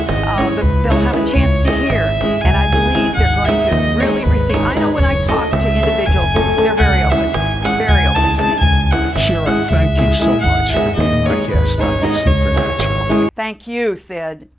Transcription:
0.08 G#1 D#5, davul high
0.36 G#3 C#4 E4 G#4 C#5
0.40 davul high
0.62 C#2 B4, davul low
0.90 G#3 C#4 E4 G#4 C#5, davul high
1.12 G#3 C#4 E4 G#4 B4, davul high
1.25 davul high
1.34 C#2 C#5, davul low
1.65 G#3 C#4 E4 G#4 D#5, davul high
1.78 davul high
1.87 G#1 E5, davul high
2.21 G#3 C#4 E4 G#4, davul high
2.41 C#2 G#5, davul low
2.73 G#3 C#4 E4 G#4, davul high
2.94 G#3 C#4 E4 G#4, davul high
3.06 davul high
3.14 G#1 F#5, davul low
3.34 davul high
3.45 G#3 B3 D#4 E5, davul high
3.49 G#4
3.60 davul high
3.68 D#2 D#5
3.72 davul high
4.00 G#3 B3 D#4 C#5, davul high
4.04 G#4
4.23 G#1 B4, davul low
4.50 G#3 B3 C#5
4.54 D#4 G#4, davul high
4.72 G#3 B3 D#4 B4
4.77 G#4, davul high
4.89 davul high
4.96 F#1 C#5, davul low
5.14 davul high
5.28 A3 C#4 F#4 A4 D#5, davul high
5.41 davul high
5.51 C#2 E5, davul high
5.69 davul high
5.83 A3 C#4 F#4 A4, davul high
5.96 davul high
6.06 F#1 G#5, davul low
6.22 davul high
6.34 A3 C#4 F#4 A4, davul high
6.47 davul high
6.56 A3 C#4 F#4 A4, davul high
6.70 davul high
6.77 C#2 F#5 G#5, davul low
6.98 davul high
7.10 G#3 C#4 E4 G#4 E5, davul high
7.24 davul high
7.34 G#1 G#5, davul high
7.62 G#3 C#4 E4 G#4 F#5 G#5, davul high
7.88 C#2 G#5, davul low
8.15 G#3 C#4 E4 G#4 A5, davul high
8.37 G#3 C#4 E4 G#4 A5, davul high
8.50 davul high
8.59 C#2 G#5, davul low
8.78 davul high
8.86 G#5
8.91 G#3 C#4 E4 G#4 F#5, davul high
9.05 davul high
9.14 G#1 E5, davul high
9.45 G#3 C#4 E4 G#4 F#5, davul high
9.69 C#2 E5, davul low
9.97 G#3 C#4 E4 G#4, davul high
10.20 G#3 C#4 E4 G#4, davul high
10.33 davul high
10.41 G#1 F#5
10.45 davul low
10.71 G#3 B3 D#4 E5
10.75 G#4, davul high
10.88 davul high
10.95 D#2 D#5
11.00 davul high
11.26 G#3 B3 D#4 G#4 C#5, davul high
11.50 G#1 B4, davul low
11.78 G#3 B3 D#4 G#4 C#5
11.83 davul high
12.01 G#3 B3 D#4 G#4 D#5, davul high
12.15 davul high
12.26 C#2 C#5, davul low
12.41 davul high
12.54 G#3 C#4 E4 G#4, davul high
12.70 davul high
12.79 G#1, davul high
12.95 davul high
13.09 G#3 C#4 E4 G#4, davul high

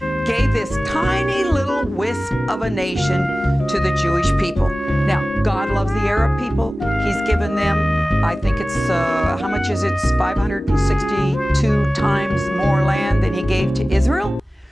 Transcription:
Already playing: D#2 G#3 C4 D#4 G4 C5
0.38 G#1 G#3 C4 D#4 G4 C5
0.70 G1 C3 G#3 D#4 G4 A#4 C#5
1.01 B1 B3 C#4 D#4 F#4 A#4
1.35 B3 C#4 D#4 F#4 A#4
1.51 F#2
1.67 B3 C#4 D#4 F#4 G#4 B4
1.83 F#2
1.99 A#4
2.31 B1 B3 C#4 D#4 F#4 B4
2.62 A#1 B3 C#4 D#4 F#4 G#4
2.80 muted upright bass stroke
2.95 F#1 G#3 C#4 F4 F#4 A#4 F5
3.28 G#3 C#4 F4 F#4 A#4
3.44 C#2
3.59 G#3 C#4 F4 F#4 C5 D#5
3.76 C#2
4.24 F#1 G#3 C#4 F4 F#4 A#4
4.55 F1 G#3 C#4 F4 F#4 C#5
4.87 C#2 G#3 C#4 D#4 F4 C5
5.20 G#3 C#4 D#4 F4 C5
5.36 G#1
5.52 G#3 C#4 D#4 F4 G#4 C5
5.69 G#1
5.84 G#4
6.16 C#2 G#3 C#4 D#4 F4 C5
6.49 C2 G#3 C#4 D#4 F4 G4
6.66 muted upright bass stroke
6.81 G#1 G#3 C4 D#4 G4 A#4 F5
7.14 G#3 C4 D#4 G4 A#4
7.31 D#2
7.45 G#3 C4 D#4 G4 A#4 D#5
7.63 D#2
8.10 G#1 G#3 C4 D#4 G4 C5
8.42 G1 C3 G#3 D#4 G4 A#4 C#5
8.59 muted upright bass stroke
8.75 B1 B3 C#4 D#4 F#4 A#4
9.07 B3 C#4 D#4 F#4 A#4
9.23 F#2
9.39 B3 C#4 D#4 F#4 A#4 F#5
9.56 F#2
9.72 D#5
10.03 B1 B3 C#4 D#4 F#4 A#4
10.35 A#1 B3 C#4 D#4 F#4 A#4
10.52 muted upright bass stroke
10.68 F#1 G#3 C#4 F4 F#4 G#4 A#4
11.01 G#3 C#4 F4 F#4 G#4
11.17 C#2
11.32 G#3 C#4 F4 F#4 C5
11.49 C#2
11.65 C#5
11.97 F#1 G#3 C#4 F4 F#4 A#4
12.29 F1 G#3 C#4 F4 F#4 A#4
12.47 muted upright bass stroke
12.62 C#2 G#3 C#4 D#4 F4 C5
12.94 G#3 C#4 D#4 F4 C5
13.10 G#1
13.27 G#3 C#4 D#4 F4 G#4
13.43 G#1
13.58 C2 A#3 C#4 E4 G4 C5
13.91 C2 A#3 C#4 E4 G4 C5 E5
14.23 A#1 A#3 C#4 E4 G4 C5 A5

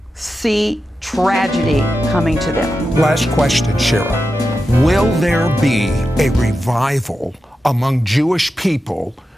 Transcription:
1.13 snare
1.23 snare
1.33 G3 B3 E4 C5, snare
1.43 C4 G4 B4 D5, snare
1.53 snare
1.63 mid tom
1.71 A1 A2 G3 B3 C4 D4 E4 G4, kick, open hi-hat
1.75 C4 B4 E5
1.93 C4 G4 B4 D5
2.02 A2 G3 C4 D4, snare, closed hi-hat
2.20 open hi-hat
2.31 F#1 F#2 E3 A#3 D4 F#4 C#5, kick, open hi-hat
2.35 E4
2.53 F#3 C#4 E4 A#4
2.60 F#2 E3 A#3 D4, snare, closed hi-hat
2.79 F3 A3 B3 D4 E4, open hi-hat
2.91 B1 B2 F3 A3 D4 F4 B4, kick, open hi-hat
3.21 B2 F3 A3 D4, snare, closed hi-hat
3.25 E3 A3 C4 G4
3.39 F3 G#3 A#3 D4 E4 G#4, snare, ride
3.50 A#1 A#2 E3 G#3 D4
3.72 G#3 D4 F4 C5
3.79 A#2 E3 G#3 A#3 D4, snare, closed hi-hat
3.83 F4 G#4 D5
3.98 muted upright bass stroke, open hi-hat
4.09 A1 A2 G3 C4 D4 G4 B4 E5, kick, open hi-hat
4.31 C4 G4 B4 D5
4.37 A2 G3 C4 D4, snare, closed hi-hat
4.57 G1, open hi-hat
4.67 E1 A2 G3 C4 D4, kick, open hi-hat
4.72 G3 B3 E4 C5
4.87 G3 C4 E4 B4, kick
4.97 A2 G3 B3 C4 D4 E4, snare, closed hi-hat
5.16 muted upright bass stroke
5.27 A1 A2 G3 C4 D4 G4 B4 D5, kick, open hi-hat
5.56 A2 G3 C4 D4 B4, snare, closed hi-hat
5.60 E4
5.74 A#1 G3 C4 E4 A4
5.86 E1 A2 G3 C4 D4, kick, open hi-hat
6.15 A2 G3 B3 C4 D4 E4, snare, closed hi-hat
6.34 A1 A2 G3 B3 C4 D4 E4 A4, kick, snare, crash

